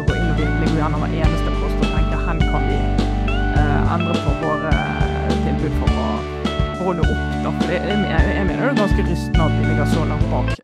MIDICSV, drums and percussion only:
0, 0, Header, 1, 2, 480
1, 0, Start_track
1, 0, Tempo, 578592
1, 1033, Time_signature, 4, 2, 24, 8
1, 8756, End_track
2, 0, Start_track
2, 0, Title_t, "Drums"
2, 61, Note_on_c, 9, 46, 89
2, 66, Note_on_c, 9, 36, 123
2, 144, Note_off_c, 9, 46, 0
2, 149, Note_off_c, 9, 36, 0
2, 307, Note_on_c, 9, 46, 62
2, 390, Note_off_c, 9, 46, 0
2, 550, Note_on_c, 9, 38, 109
2, 550, Note_on_c, 9, 46, 85
2, 632, Note_off_c, 9, 38, 0
2, 632, Note_off_c, 9, 46, 0
2, 790, Note_on_c, 9, 46, 54
2, 873, Note_off_c, 9, 46, 0
2, 1028, Note_on_c, 9, 49, 95
2, 1029, Note_on_c, 9, 36, 109
2, 1111, Note_off_c, 9, 49, 0
2, 1112, Note_off_c, 9, 36, 0
2, 1274, Note_on_c, 9, 46, 56
2, 1357, Note_off_c, 9, 46, 0
2, 1512, Note_on_c, 9, 38, 118
2, 1512, Note_on_c, 9, 46, 82
2, 1595, Note_off_c, 9, 38, 0
2, 1595, Note_off_c, 9, 46, 0
2, 1634, Note_on_c, 9, 36, 89
2, 1717, Note_off_c, 9, 36, 0
2, 1754, Note_on_c, 9, 46, 57
2, 1837, Note_off_c, 9, 46, 0
2, 1994, Note_on_c, 9, 36, 118
2, 1996, Note_on_c, 9, 46, 78
2, 2077, Note_off_c, 9, 36, 0
2, 2079, Note_off_c, 9, 46, 0
2, 2235, Note_on_c, 9, 46, 58
2, 2318, Note_off_c, 9, 46, 0
2, 2474, Note_on_c, 9, 38, 106
2, 2474, Note_on_c, 9, 46, 78
2, 2557, Note_off_c, 9, 38, 0
2, 2557, Note_off_c, 9, 46, 0
2, 2720, Note_on_c, 9, 46, 55
2, 2803, Note_off_c, 9, 46, 0
2, 2954, Note_on_c, 9, 46, 81
2, 2955, Note_on_c, 9, 36, 105
2, 3037, Note_off_c, 9, 46, 0
2, 3038, Note_off_c, 9, 36, 0
2, 3194, Note_on_c, 9, 46, 51
2, 3277, Note_off_c, 9, 46, 0
2, 3435, Note_on_c, 9, 38, 112
2, 3435, Note_on_c, 9, 46, 83
2, 3518, Note_off_c, 9, 38, 0
2, 3518, Note_off_c, 9, 46, 0
2, 3552, Note_on_c, 9, 36, 87
2, 3635, Note_off_c, 9, 36, 0
2, 3669, Note_on_c, 9, 46, 60
2, 3752, Note_off_c, 9, 46, 0
2, 3910, Note_on_c, 9, 46, 85
2, 3912, Note_on_c, 9, 36, 109
2, 3993, Note_off_c, 9, 46, 0
2, 3995, Note_off_c, 9, 36, 0
2, 4150, Note_on_c, 9, 46, 59
2, 4152, Note_on_c, 9, 36, 79
2, 4233, Note_off_c, 9, 46, 0
2, 4235, Note_off_c, 9, 36, 0
2, 4395, Note_on_c, 9, 38, 115
2, 4395, Note_on_c, 9, 46, 83
2, 4478, Note_off_c, 9, 38, 0
2, 4478, Note_off_c, 9, 46, 0
2, 4633, Note_on_c, 9, 46, 58
2, 4716, Note_off_c, 9, 46, 0
2, 4871, Note_on_c, 9, 36, 116
2, 4871, Note_on_c, 9, 49, 106
2, 4954, Note_off_c, 9, 36, 0
2, 4954, Note_off_c, 9, 49, 0
2, 5112, Note_on_c, 9, 46, 54
2, 5195, Note_off_c, 9, 46, 0
2, 5349, Note_on_c, 9, 38, 110
2, 5349, Note_on_c, 9, 46, 78
2, 5432, Note_off_c, 9, 38, 0
2, 5432, Note_off_c, 9, 46, 0
2, 5470, Note_on_c, 9, 36, 86
2, 5553, Note_off_c, 9, 36, 0
2, 5592, Note_on_c, 9, 46, 61
2, 5675, Note_off_c, 9, 46, 0
2, 5831, Note_on_c, 9, 36, 112
2, 5831, Note_on_c, 9, 46, 86
2, 5913, Note_off_c, 9, 36, 0
2, 5914, Note_off_c, 9, 46, 0
2, 6072, Note_on_c, 9, 46, 61
2, 6155, Note_off_c, 9, 46, 0
2, 6308, Note_on_c, 9, 38, 110
2, 6308, Note_on_c, 9, 46, 76
2, 6391, Note_off_c, 9, 38, 0
2, 6391, Note_off_c, 9, 46, 0
2, 6552, Note_on_c, 9, 46, 57
2, 6635, Note_off_c, 9, 46, 0
2, 6791, Note_on_c, 9, 36, 111
2, 6795, Note_on_c, 9, 46, 79
2, 6874, Note_off_c, 9, 36, 0
2, 6878, Note_off_c, 9, 46, 0
2, 7035, Note_on_c, 9, 46, 57
2, 7118, Note_off_c, 9, 46, 0
2, 7271, Note_on_c, 9, 38, 111
2, 7271, Note_on_c, 9, 46, 80
2, 7354, Note_off_c, 9, 38, 0
2, 7354, Note_off_c, 9, 46, 0
2, 7391, Note_on_c, 9, 36, 78
2, 7474, Note_off_c, 9, 36, 0
2, 7515, Note_on_c, 9, 46, 61
2, 7598, Note_off_c, 9, 46, 0
2, 7750, Note_on_c, 9, 36, 112
2, 7754, Note_on_c, 9, 46, 85
2, 7833, Note_off_c, 9, 36, 0
2, 7836, Note_off_c, 9, 46, 0
2, 7992, Note_on_c, 9, 46, 60
2, 8075, Note_off_c, 9, 46, 0
2, 8231, Note_on_c, 9, 38, 112
2, 8231, Note_on_c, 9, 46, 85
2, 8314, Note_off_c, 9, 38, 0
2, 8314, Note_off_c, 9, 46, 0
2, 8468, Note_on_c, 9, 36, 101
2, 8468, Note_on_c, 9, 46, 56
2, 8551, Note_off_c, 9, 36, 0
2, 8551, Note_off_c, 9, 46, 0
2, 8710, Note_on_c, 9, 49, 97
2, 8756, Note_off_c, 9, 49, 0
2, 8756, End_track
0, 0, End_of_file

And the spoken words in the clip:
jo gå inn og virkelig gå gjennom hver eneste post og tenke hen kan vi endre på våre tilbud for å for å nå opp. da, for jeg, jeg, mener det er ganske rystende at de ligger så langt bak